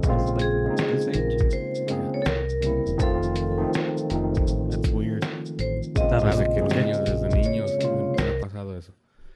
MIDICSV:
0, 0, Header, 1, 5, 480
1, 0, Start_track
1, 0, Key_signature, -5, "minor"
1, 0, Tempo, 740741
1, 22, Time_signature, 4, 2, 24, 8
1, 5463, End_track
2, 0, Start_track
2, 0, Title_t, "Vibraphone"
2, 0, Program_c, 0, 11
2, 269, Note_on_c, 0, 68, 73
2, 751, Note_on_c, 0, 70, 70
2, 760, Note_off_c, 0, 68, 0
2, 970, Note_off_c, 0, 70, 0
2, 990, Note_on_c, 0, 72, 82
2, 1355, Note_off_c, 0, 72, 0
2, 1387, Note_on_c, 0, 73, 80
2, 1436, Note_off_c, 0, 73, 0
2, 1439, Note_on_c, 0, 69, 58
2, 1466, Note_off_c, 0, 69, 0
2, 1472, Note_on_c, 0, 70, 84
2, 1954, Note_on_c, 0, 69, 88
2, 1961, Note_off_c, 0, 70, 0
2, 3631, Note_on_c, 0, 72, 82
2, 3678, Note_off_c, 0, 69, 0
2, 3737, Note_off_c, 0, 72, 0
2, 3871, Note_on_c, 0, 75, 101
2, 4831, Note_on_c, 0, 73, 89
2, 4855, Note_off_c, 0, 75, 0
2, 5277, Note_on_c, 0, 72, 64
2, 5287, Note_off_c, 0, 73, 0
2, 5306, Note_off_c, 0, 72, 0
2, 5308, Note_on_c, 0, 70, 89
2, 5463, Note_off_c, 0, 70, 0
2, 5463, End_track
3, 0, Start_track
3, 0, Title_t, "Tine electric piano"
3, 0, Program_c, 1, 4
3, 0, Control_c, 1, 64, 127
3, 0, Note_on_c, 1, 69, 57
3, 29, Note_on_c, 1, 49, 97
3, 31, Control_c, 1, 64, 0
3, 36, Note_on_c, 1, 56, 100
3, 47, Note_on_c, 1, 58, 85
3, 56, Note_on_c, 1, 60, 93
3, 62, Note_on_c, 1, 65, 109
3, 154, Control_c, 1, 64, 127
3, 167, Note_off_c, 1, 69, 0
3, 338, Note_off_c, 1, 49, 0
3, 342, Note_off_c, 1, 56, 0
3, 347, Note_off_c, 1, 58, 0
3, 352, Note_off_c, 1, 60, 0
3, 355, Note_off_c, 1, 65, 0
3, 417, Note_on_c, 1, 49, 73
3, 427, Note_on_c, 1, 56, 75
3, 435, Note_on_c, 1, 58, 71
3, 443, Note_on_c, 1, 60, 69
3, 455, Note_on_c, 1, 63, 92
3, 1100, Note_off_c, 1, 49, 0
3, 1105, Note_off_c, 1, 56, 0
3, 1109, Note_off_c, 1, 58, 0
3, 1113, Note_off_c, 1, 60, 0
3, 1119, Note_off_c, 1, 63, 0
3, 1208, Note_on_c, 1, 49, 79
3, 1217, Note_on_c, 1, 56, 67
3, 1227, Note_on_c, 1, 58, 73
3, 1235, Note_on_c, 1, 60, 76
3, 1246, Note_on_c, 1, 68, 84
3, 1455, Note_off_c, 1, 49, 0
3, 1460, Note_off_c, 1, 56, 0
3, 1464, Note_off_c, 1, 58, 0
3, 1468, Note_off_c, 1, 60, 0
3, 1469, Control_c, 1, 64, 0
3, 1474, Note_off_c, 1, 68, 0
3, 1570, Control_c, 1, 64, 127
3, 1691, Note_on_c, 1, 49, 72
3, 1701, Note_on_c, 1, 55, 64
3, 1711, Note_on_c, 1, 58, 66
3, 1719, Note_on_c, 1, 60, 66
3, 1728, Note_on_c, 1, 64, 77
3, 1906, Note_off_c, 1, 49, 0
3, 1911, Note_off_c, 1, 55, 0
3, 1916, Note_off_c, 1, 58, 0
3, 1920, Note_off_c, 1, 60, 0
3, 1924, Note_off_c, 1, 64, 0
3, 1929, Note_on_c, 1, 51, 104
3, 1937, Note_on_c, 1, 53, 92
3, 1948, Note_on_c, 1, 57, 94
3, 1951, Control_c, 1, 64, 0
3, 1955, Note_on_c, 1, 60, 82
3, 1966, Note_on_c, 1, 65, 115
3, 2075, Control_c, 1, 64, 127
3, 2248, Note_off_c, 1, 51, 0
3, 2252, Note_off_c, 1, 53, 0
3, 2258, Note_off_c, 1, 57, 0
3, 2261, Note_off_c, 1, 60, 0
3, 2267, Note_off_c, 1, 65, 0
3, 2315, Note_on_c, 1, 51, 82
3, 2322, Note_on_c, 1, 53, 70
3, 2332, Note_on_c, 1, 57, 67
3, 2343, Note_on_c, 1, 60, 75
3, 2351, Note_on_c, 1, 63, 87
3, 2606, Note_off_c, 1, 51, 0
3, 2610, Note_off_c, 1, 53, 0
3, 2614, Note_off_c, 1, 57, 0
3, 2620, Note_off_c, 1, 60, 0
3, 2624, Note_off_c, 1, 63, 0
3, 2653, Note_on_c, 1, 51, 71
3, 2663, Note_on_c, 1, 53, 63
3, 2672, Note_on_c, 1, 57, 69
3, 2681, Note_on_c, 1, 60, 62
3, 2690, Note_on_c, 1, 63, 74
3, 3468, Note_off_c, 1, 51, 0
3, 3473, Note_off_c, 1, 53, 0
3, 3478, Note_off_c, 1, 57, 0
3, 3482, Note_off_c, 1, 60, 0
3, 3487, Note_off_c, 1, 63, 0
3, 3857, Note_on_c, 1, 49, 97
3, 3866, Note_on_c, 1, 56, 93
3, 3871, Control_c, 1, 64, 0
3, 3874, Note_on_c, 1, 58, 91
3, 3884, Note_on_c, 1, 60, 88
3, 3892, Note_on_c, 1, 65, 99
3, 3991, Control_c, 1, 64, 127
3, 4172, Note_off_c, 1, 49, 0
3, 4177, Note_off_c, 1, 56, 0
3, 4181, Note_off_c, 1, 58, 0
3, 4185, Note_off_c, 1, 60, 0
3, 4189, Note_off_c, 1, 65, 0
3, 4249, Note_on_c, 1, 49, 78
3, 4258, Note_on_c, 1, 56, 76
3, 4268, Note_on_c, 1, 58, 69
3, 4277, Note_on_c, 1, 60, 69
3, 4285, Note_on_c, 1, 68, 88
3, 4936, Note_off_c, 1, 49, 0
3, 4941, Note_off_c, 1, 56, 0
3, 4946, Note_off_c, 1, 58, 0
3, 4950, Note_off_c, 1, 60, 0
3, 4954, Note_off_c, 1, 68, 0
3, 5046, Note_on_c, 1, 49, 82
3, 5056, Note_on_c, 1, 56, 74
3, 5064, Note_on_c, 1, 58, 65
3, 5073, Note_on_c, 1, 48, 70
3, 5082, Note_on_c, 1, 65, 88
3, 5294, Note_off_c, 1, 49, 0
3, 5299, Note_off_c, 1, 56, 0
3, 5303, Note_off_c, 1, 58, 0
3, 5307, Note_off_c, 1, 48, 0
3, 5309, Control_c, 1, 64, 0
3, 5312, Note_off_c, 1, 65, 0
3, 5406, Control_c, 1, 64, 127
3, 5463, End_track
4, 0, Start_track
4, 0, Title_t, "Fingered electric bass"
4, 0, Program_c, 2, 33
4, 23, Note_on_c, 2, 34, 98
4, 435, Note_off_c, 2, 34, 0
4, 743, Note_on_c, 2, 34, 89
4, 949, Note_off_c, 2, 34, 0
4, 1463, Note_on_c, 2, 36, 84
4, 1802, Note_off_c, 2, 36, 0
4, 1856, Note_on_c, 2, 28, 85
4, 1930, Note_off_c, 2, 28, 0
4, 1942, Note_on_c, 2, 29, 91
4, 2355, Note_off_c, 2, 29, 0
4, 2663, Note_on_c, 2, 29, 95
4, 2869, Note_off_c, 2, 29, 0
4, 2901, Note_on_c, 2, 33, 81
4, 3108, Note_off_c, 2, 33, 0
4, 3622, Note_on_c, 2, 33, 83
4, 3755, Note_off_c, 2, 33, 0
4, 3862, Note_on_c, 2, 34, 101
4, 4275, Note_off_c, 2, 34, 0
4, 4583, Note_on_c, 2, 34, 90
4, 4789, Note_off_c, 2, 34, 0
4, 5302, Note_on_c, 2, 36, 82
4, 5463, Note_off_c, 2, 36, 0
4, 5463, End_track
5, 0, Start_track
5, 0, Title_t, "Drums"
5, 19, Note_on_c, 9, 82, 67
5, 22, Note_on_c, 9, 36, 110
5, 84, Note_off_c, 9, 82, 0
5, 86, Note_off_c, 9, 36, 0
5, 169, Note_on_c, 9, 82, 42
5, 233, Note_off_c, 9, 82, 0
5, 254, Note_on_c, 9, 42, 55
5, 254, Note_on_c, 9, 82, 42
5, 319, Note_off_c, 9, 42, 0
5, 319, Note_off_c, 9, 82, 0
5, 499, Note_on_c, 9, 82, 64
5, 511, Note_on_c, 9, 38, 94
5, 564, Note_off_c, 9, 82, 0
5, 576, Note_off_c, 9, 38, 0
5, 653, Note_on_c, 9, 82, 44
5, 718, Note_off_c, 9, 82, 0
5, 736, Note_on_c, 9, 42, 66
5, 736, Note_on_c, 9, 82, 46
5, 800, Note_off_c, 9, 42, 0
5, 800, Note_off_c, 9, 82, 0
5, 894, Note_on_c, 9, 82, 43
5, 911, Note_on_c, 9, 36, 84
5, 959, Note_off_c, 9, 82, 0
5, 974, Note_on_c, 9, 82, 64
5, 976, Note_off_c, 9, 36, 0
5, 1038, Note_off_c, 9, 82, 0
5, 1132, Note_on_c, 9, 82, 45
5, 1197, Note_off_c, 9, 82, 0
5, 1219, Note_on_c, 9, 42, 63
5, 1219, Note_on_c, 9, 82, 46
5, 1284, Note_off_c, 9, 42, 0
5, 1284, Note_off_c, 9, 82, 0
5, 1460, Note_on_c, 9, 82, 65
5, 1465, Note_on_c, 9, 38, 102
5, 1525, Note_off_c, 9, 82, 0
5, 1529, Note_off_c, 9, 38, 0
5, 1614, Note_on_c, 9, 82, 40
5, 1679, Note_off_c, 9, 82, 0
5, 1700, Note_on_c, 9, 42, 64
5, 1700, Note_on_c, 9, 82, 47
5, 1765, Note_off_c, 9, 42, 0
5, 1765, Note_off_c, 9, 82, 0
5, 1854, Note_on_c, 9, 82, 36
5, 1919, Note_off_c, 9, 82, 0
5, 1940, Note_on_c, 9, 82, 71
5, 1943, Note_on_c, 9, 36, 102
5, 2005, Note_off_c, 9, 82, 0
5, 2007, Note_off_c, 9, 36, 0
5, 2090, Note_on_c, 9, 82, 40
5, 2155, Note_off_c, 9, 82, 0
5, 2175, Note_on_c, 9, 42, 61
5, 2175, Note_on_c, 9, 82, 41
5, 2239, Note_off_c, 9, 42, 0
5, 2239, Note_off_c, 9, 82, 0
5, 2419, Note_on_c, 9, 82, 59
5, 2432, Note_on_c, 9, 38, 88
5, 2484, Note_off_c, 9, 82, 0
5, 2496, Note_off_c, 9, 38, 0
5, 2574, Note_on_c, 9, 82, 46
5, 2639, Note_off_c, 9, 82, 0
5, 2657, Note_on_c, 9, 42, 65
5, 2657, Note_on_c, 9, 82, 46
5, 2722, Note_off_c, 9, 42, 0
5, 2722, Note_off_c, 9, 82, 0
5, 2816, Note_on_c, 9, 82, 41
5, 2833, Note_on_c, 9, 36, 84
5, 2881, Note_off_c, 9, 82, 0
5, 2897, Note_off_c, 9, 36, 0
5, 2898, Note_on_c, 9, 82, 64
5, 2963, Note_off_c, 9, 82, 0
5, 3054, Note_on_c, 9, 82, 44
5, 3119, Note_off_c, 9, 82, 0
5, 3138, Note_on_c, 9, 36, 89
5, 3140, Note_on_c, 9, 42, 66
5, 3140, Note_on_c, 9, 82, 44
5, 3203, Note_off_c, 9, 36, 0
5, 3205, Note_off_c, 9, 42, 0
5, 3205, Note_off_c, 9, 82, 0
5, 3380, Note_on_c, 9, 82, 64
5, 3385, Note_on_c, 9, 38, 103
5, 3445, Note_off_c, 9, 82, 0
5, 3450, Note_off_c, 9, 38, 0
5, 3534, Note_on_c, 9, 82, 43
5, 3599, Note_off_c, 9, 82, 0
5, 3621, Note_on_c, 9, 42, 59
5, 3621, Note_on_c, 9, 82, 43
5, 3686, Note_off_c, 9, 42, 0
5, 3686, Note_off_c, 9, 82, 0
5, 3774, Note_on_c, 9, 82, 39
5, 3839, Note_off_c, 9, 82, 0
5, 3860, Note_on_c, 9, 82, 70
5, 3862, Note_on_c, 9, 36, 111
5, 3924, Note_off_c, 9, 82, 0
5, 3927, Note_off_c, 9, 36, 0
5, 4009, Note_on_c, 9, 82, 42
5, 4074, Note_off_c, 9, 82, 0
5, 4094, Note_on_c, 9, 42, 58
5, 4094, Note_on_c, 9, 82, 42
5, 4159, Note_off_c, 9, 42, 0
5, 4159, Note_off_c, 9, 82, 0
5, 4337, Note_on_c, 9, 82, 60
5, 4349, Note_on_c, 9, 38, 93
5, 4402, Note_off_c, 9, 82, 0
5, 4414, Note_off_c, 9, 38, 0
5, 4492, Note_on_c, 9, 82, 43
5, 4557, Note_off_c, 9, 82, 0
5, 4575, Note_on_c, 9, 42, 63
5, 4575, Note_on_c, 9, 82, 47
5, 4640, Note_off_c, 9, 42, 0
5, 4640, Note_off_c, 9, 82, 0
5, 4733, Note_on_c, 9, 82, 43
5, 4751, Note_on_c, 9, 36, 82
5, 4797, Note_off_c, 9, 82, 0
5, 4813, Note_on_c, 9, 82, 66
5, 4815, Note_off_c, 9, 36, 0
5, 4878, Note_off_c, 9, 82, 0
5, 4971, Note_on_c, 9, 82, 45
5, 5035, Note_off_c, 9, 82, 0
5, 5058, Note_on_c, 9, 42, 61
5, 5058, Note_on_c, 9, 82, 45
5, 5122, Note_off_c, 9, 42, 0
5, 5122, Note_off_c, 9, 82, 0
5, 5298, Note_on_c, 9, 82, 66
5, 5303, Note_on_c, 9, 38, 101
5, 5363, Note_off_c, 9, 82, 0
5, 5368, Note_off_c, 9, 38, 0
5, 5463, End_track
0, 0, End_of_file